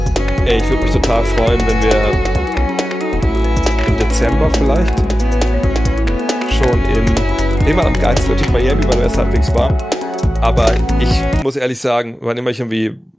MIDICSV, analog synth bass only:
0, 0, Header, 1, 2, 480
1, 0, Start_track
1, 0, Key_signature, 3, "minor"
1, 0, Tempo, 437956
1, 1616, Time_signature, 4, 2, 24, 8
1, 12517, End_track
2, 0, Start_track
2, 0, Title_t, "Analog synth bass"
2, 0, Program_c, 0, 38
2, 0, Note_on_c, 0, 30, 103
2, 360, Note_off_c, 0, 30, 0
2, 415, Note_on_c, 0, 30, 90
2, 840, Note_off_c, 0, 30, 0
2, 896, Note_on_c, 0, 30, 101
2, 1560, Note_off_c, 0, 30, 0
2, 1616, Note_on_c, 0, 30, 103
2, 2280, Note_off_c, 0, 30, 0
2, 2336, Note_on_c, 0, 30, 92
2, 2569, Note_off_c, 0, 30, 0
2, 2576, Note_on_c, 0, 37, 109
2, 2666, Note_off_c, 0, 37, 0
2, 2815, Note_on_c, 0, 35, 86
2, 2906, Note_off_c, 0, 35, 0
2, 3429, Note_on_c, 0, 28, 100
2, 3501, Note_off_c, 0, 28, 0
2, 3535, Note_on_c, 0, 33, 105
2, 4200, Note_off_c, 0, 33, 0
2, 4255, Note_on_c, 0, 33, 91
2, 4680, Note_off_c, 0, 33, 0
2, 4735, Note_on_c, 0, 33, 103
2, 5400, Note_off_c, 0, 33, 0
2, 5455, Note_on_c, 0, 33, 106
2, 6120, Note_off_c, 0, 33, 0
2, 6175, Note_on_c, 0, 33, 92
2, 6655, Note_on_c, 0, 28, 100
2, 6671, Note_off_c, 0, 33, 0
2, 6745, Note_off_c, 0, 28, 0
2, 7135, Note_on_c, 0, 33, 81
2, 7306, Note_off_c, 0, 33, 0
2, 7375, Note_on_c, 0, 30, 103
2, 8040, Note_off_c, 0, 30, 0
2, 8095, Note_on_c, 0, 30, 91
2, 8520, Note_off_c, 0, 30, 0
2, 8576, Note_on_c, 0, 30, 102
2, 9240, Note_off_c, 0, 30, 0
2, 9296, Note_on_c, 0, 30, 106
2, 9960, Note_off_c, 0, 30, 0
2, 10015, Note_on_c, 0, 30, 92
2, 10248, Note_off_c, 0, 30, 0
2, 10255, Note_on_c, 0, 37, 105
2, 10346, Note_off_c, 0, 37, 0
2, 10496, Note_on_c, 0, 37, 102
2, 10586, Note_off_c, 0, 37, 0
2, 11215, Note_on_c, 0, 33, 102
2, 11880, Note_off_c, 0, 33, 0
2, 11935, Note_on_c, 0, 33, 90
2, 12360, Note_off_c, 0, 33, 0
2, 12415, Note_on_c, 0, 33, 100
2, 12517, Note_off_c, 0, 33, 0
2, 12517, End_track
0, 0, End_of_file